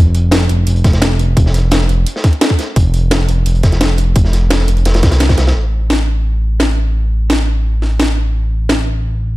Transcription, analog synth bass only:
0.00 0.48 F1 medium
0.50 0.65 F1 medium
0.67 1.35 F1 medium
1.37 1.88 F1 medium
1.89 2.05 F1 medium
2.76 3.27 F1 loud
3.28 3.44 F1 medium
3.46 4.14 F1 medium
4.16 4.67 F1 loud
4.68 4.84 F1 medium
4.85 5.04 F1 medium
5.03 5.37 C2 medium
5.38 5.54 C2 medium
5.55 9.37 A1 medium

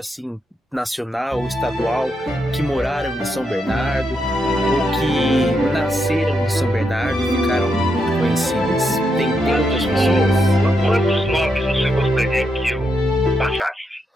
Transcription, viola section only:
1.79 1.87 E3 soft
1.79 1.87 E4 soft
2.26 2.34 F3 soft
2.26 2.34 D4 soft
3.19 3.28 G3 soft
3.19 3.27 D4 soft
3.66 3.75 G3 soft
3.66 3.74 C4 soft
4.15 5.05 G3 soft
4.15 5.05 D4 soft
5.09 5.57 A3 soft
5.09 5.56 C4 soft
5.57 6.00 D4 soft
6.05 6.13 G4 soft
6.30 6.54 F4 soft
6.54 6.62 E4 soft
6.79 6.87 D4 soft
7.03 7.47 B3 soft
7.03 7.11 D4 soft
7.27 7.35 C4 soft
7.50 7.74 G3 soft
7.50 7.97 D4 soft
7.74 7.98 A3 soft
7.97 8.45 B3 soft
7.97 8.43 E4 soft
8.44 8.68 C4 soft
8.44 8.90 E4 soft
8.67 8.91 G3 soft
8.90 9.36 A3 soft
8.90 9.38 C4 soft
9.37 9.84 A3 soft
9.37 9.85 D4 soft
9.84 10.75 G3 soft
9.84 10.75 C4 soft
10.79 11.26 G3 soft
10.79 11.28 F4 soft
11.28 11.77 G3 soft
11.28 11.76 E4 soft
11.78 12.56 G3 soft
11.78 12.56 E4 soft
13.25 13.34 E4 soft
13.25 13.33 G4 soft

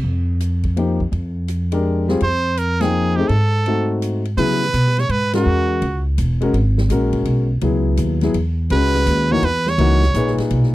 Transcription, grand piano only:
0.77 0.98 F3 medium
0.77 0.98 A#3 medium
0.77 0.98 D#4 medium
0.77 0.99 G4 medium
1.72 2.06 G#3 medium
1.72 2.06 D4 medium
1.72 2.06 G4 medium
1.72 2.07 A#4 medium
2.08 2.20 G3 medium
2.08 2.20 C4 medium
2.08 2.21 F4 medium
2.08 2.21 G#4 medium
2.80 3.14 F3 medium
2.80 3.15 A#3 medium
2.80 3.15 D#4 medium
2.80 3.15 G5 medium
3.17 3.28 A3 medium
3.17 3.29 C4 medium
3.17 3.29 D#4 medium
3.17 3.29 G#4 medium
3.67 4.21 A3 medium
3.67 4.21 C4 medium
3.67 4.21 D#4 medium
3.67 4.22 F#4 medium
4.37 4.59 F#3 medium
4.37 4.59 B3 medium
4.37 4.59 E4 medium
4.37 4.59 G#4 medium
5.33 5.79 G#3 medium
5.33 5.80 C#4 medium
5.33 5.80 F#4 medium
5.33 5.80 A#4 medium
6.41 6.52 G#3 medium
6.41 6.53 C#4 medium
6.41 6.53 F#4 medium
6.41 6.54 A#4 medium
6.90 7.45 G#3 medium
6.90 7.45 C#4 medium
6.90 7.46 F#4 medium
6.90 7.46 A#4 medium
7.62 8.17 F#3 medium
7.62 8.17 B3 medium
7.62 8.18 E4 medium
7.62 8.18 G#4 medium
8.22 8.33 F#3 medium
8.22 8.34 B3 medium
8.22 8.34 E4 medium
8.22 8.34 G#4 medium
8.71 9.26 G#3 medium
8.71 9.26 C#4 medium
8.71 9.26 F#4 medium
8.71 9.26 B4 medium
9.31 9.42 E3 medium
9.31 9.42 A#3 medium
9.31 9.42 D#4 medium
9.31 9.43 F#4 medium
9.79 10.00 E3 medium
9.79 10.00 A#3 medium
9.79 10.00 D#4 medium
9.79 10.01 F#4 medium
10.15 10.70 A#2 medium
10.15 10.70 D#4 medium
10.15 10.70 G#4 medium
10.15 10.71 B4 medium

